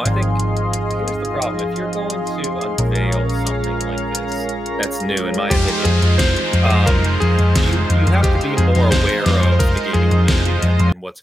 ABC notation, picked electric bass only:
X:1
M:4/4
L:1/16
Q:1/4=88
K:Fm
V:1 name="Picked electric bass" clef=bass
A,,,16 | B,,,16 | F,,, z F,, F,, F,,, z F,, F,, F,,,2 F,, F,, F,,,2 F,, F,, | F,,, z F,, F,, F,,, z F,, F,, F,,, z F,, F,, F,,,2 F,, F,, |]